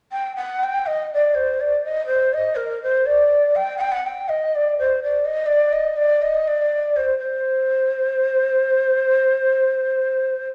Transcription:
0.12 G5
0.36 F#5
0.64 G5
0.86 D#5
1.14 D5
1.35 C5
1.60 D5
1.84 D#5
2.06 C5
2.33 D#5
2.56 A#4
2.83 C5
3.06 D5
3.56 G5
3.78 F#5 G5
3.92 F#5
4.06 G5
4.29 D#5
4.56 D5
4.79 C5
5.03 D5
5.25 D#5
5.46 D5
5.73 D#5
5.97 D5
6.22 D#5
6.48 D5
6.96 C5
7.18 C5

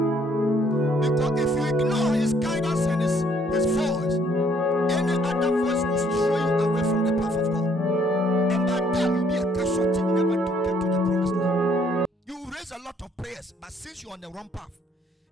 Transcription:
Already playing: C#3 A3 E4 G#4
0.61 D3 F#4 B4
2.39 E3 F#4 C#5
4.16 F3 B3 G#4 C#5
5.94 E3 A3
7.72 F#3 B3 A4 D5
9.50 F#3 E4 A4 C#5
11.28 F3 B3 G#4

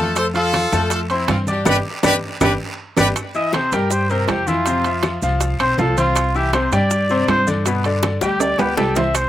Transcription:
Already playing: F2 A3 A4 A5
0.00 F4 A4
0.16 A4 C5, high bongo, high conga, high timbale, long guiro, claves, maracas
0.34 F3 F4 A4 F5, high conga, high timbale, maracas
0.53 high bongo, high conga, high timbale, low timbale, short guiro, claves, maracas
0.72 F2 A3 A4 A5, high conga, short guiro, maracas
0.90 F4 A4, high bongo, high conga, high timbale, long guiro, maracas
1.10 C4 E4 C5 C6, high conga, high timbale, maracas
1.28 G2 C4 F4, high bongo, low bongo, high conga, high timbale, low timbale, short guiro, claves, maracas
1.47 D4 G4 D5 D6, high conga, short guiro, maracas
1.65 G1 D4 G4 B4 D5, high bongo, high conga, high timbale, long guiro, claves, maracas
2.03 G1 D4 G4 B4 D5, high bongo, high conga, high timbale, claves, maracas
2.41 G1 D4 G4 B4 D5, high bongo, high conga, high timbale, claves, maracas
2.97 G1 D4 G4 B4 D5, high bongo, high conga, high timbale, long guiro, claves, maracas
3.16 high bongo, high timbale, long guiro, claves, maracas
3.34 E3 E4 D#5 E5, high bongo, high conga, maracas
3.53 C3 C4 C5, high bongo, high conga, high timbale, low timbale, short guiro, claves, maracas
3.72 G2 G3 G4 A#4 G5, high bongo, high conga, high timbale, short guiro, maracas
3.90 C5, high bongo, high conga, long guiro, maracas
4.09 C3 C4 A#4 C5, high bongo, high conga, maracas
4.28 F2 G4, high bongo, low bongo, high conga, high timbale, low timbale, short guiro, claves, maracas
4.47 E3 E4 F4 E5, high conga, short guiro, maracas
4.66 C3 C4 C5, high bongo, high conga, high timbale, long guiro, maracas
4.84 F3 F4 E5, high bongo, high conga, high timbale, maracas
5.03 high bongo, high conga, high timbale, low timbale, short guiro, claves, maracas
5.22 C2 F3 F4 F5, high bongo, high conga, short guiro, maracas
5.41 high bongo, high conga, high timbale, long guiro, maracas
5.59 B1 C4 C5 C6, high bongo, high conga, high timbale, claves, maracas
5.78 C2 F3 F4 A4 F5, high bongo, low bongo, high conga, low timbale, short guiro, maracas
5.97 C4 F4 C5 C6, high conga, high timbale, short guiro, maracas
6.16 high bongo, high conga, high timbale, long guiro, claves, maracas
6.35 E3 E4 G4 E5, high bongo, high conga, maracas
6.53 C3 C4 C5, high bongo, high conga, high timbale, low timbale, short guiro, claves, maracas
6.72 G2 G3 G4 D5 G5, high bongo, high conga, high timbale, short guiro, maracas
6.91 high bongo, high conga, long guiro, maracas
7.09 C3 C4 C5, high bongo, high conga, maracas
7.28 G2 C5, high bongo, low bongo, high conga, high timbale, low timbale, short guiro, claves, maracas
7.47 D3 D4 D5, high conga, short guiro, maracas
7.66 B2 B3 B4, high bongo, high timbale, long guiro, maracas
7.84 D3 D4 D5, high bongo, high conga, high timbale, maracas
8.03 high bongo, high conga, high timbale, low timbale, short guiro, claves, maracas
8.21 D2 G3 G4 G5, high bongo, high conga, short guiro, maracas
8.40 D5, high conga, high timbale, long guiro, maracas
8.59 D2 B3 G4 B4 B5, low bongo, high conga, low timbale, claves, maracas
8.77 C2 G3 G4 A4 G5, low bongo, high conga, low timbale, short guiro, maracas
8.96 C4 C5 E5 C6, low bongo, high conga, low timbale, short guiro, maracas
9.15 C5, high bongo, high conga, high timbale, long guiro, claves, maracas

